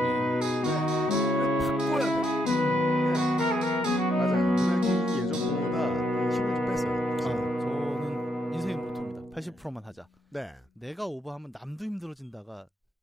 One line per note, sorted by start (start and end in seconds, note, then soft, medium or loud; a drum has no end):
0.00 0.68 B2 medium
0.00 1.12 B2 medium
0.00 0.61 B3 soft
0.00 0.61 D#4 medium
0.00 0.62 D#4 medium
0.00 0.63 F#4 medium
0.00 0.43 B4 loud
0.41 0.65 G#4 medium
0.41 tambourine medium
0.62 1.13 D#3 medium
0.62 1.11 B3 soft
0.62 1.12 D#4 medium
0.62 1.14 D#4 medium
0.62 1.11 F#4 medium
0.62 1.12 F#4 medium
0.62 tambourine medium
0.67 1.12 D#3 medium
0.88 tambourine soft
1.08 2.49 C#3 medium
1.08 2.47 G#3 soft
1.08 2.48 E4 soft
1.08 1.77 C#5 loud
1.08 tambourine medium
1.12 2.45 C#3 medium
1.12 2.01 E4 medium
1.77 1.99 G#4 medium
1.77 tambourine medium
2.00 2.25 E4 loud
2.00 2.47 E4 medium
2.00 tambourine medium
2.23 2.46 G#4 medium
2.23 tambourine medium
2.45 3.41 D#3 medium
2.45 3.86 F#3 medium
2.45 3.83 B3 medium
2.45 3.85 B3 medium
2.45 3.88 D#4 medium
2.45 3.18 B4 loud
2.45 tambourine medium
3.15 3.38 F#4 loud
3.15 tambourine medium
3.38 3.85 E3 medium
3.38 3.88 E3 medium
3.38 3.53 A#4 loud
3.38 tambourine soft
3.52 3.64 G#4 medium
3.61 3.86 A#4 loud
3.61 tambourine medium
3.84 4.82 F#3 medium
3.84 4.84 F#3 medium
3.84 4.31 B3 medium
3.84 4.33 B3 medium
3.84 4.33 C#4 medium
3.84 3.97 G#4 loud
3.84 tambourine medium
3.98 4.09 F#4 loud
4.11 4.36 D#4 loud
4.32 4.85 B3 medium
4.32 4.83 B3 medium
4.32 4.82 C#4 medium
4.32 4.83 C#4 medium
4.57 tambourine medium
4.82 4.92 F#3 medium
4.82 5.40 F#3 medium
4.82 5.35 A#3 medium
4.82 5.11 A#3 medium
4.82 5.36 C#4 medium
4.82 5.20 C#4 medium
4.82 tambourine medium
5.08 tambourine soft
5.33 9.24 B2 medium
5.33 9.01 B2 medium
5.33 9.00 D#3 medium
5.33 9.01 B3 medium
5.33 tambourine medium
5.41 9.10 F#3 medium
5.48 9.14 B3 medium
5.55 9.21 D#4 medium
5.62 9.28 B4 medium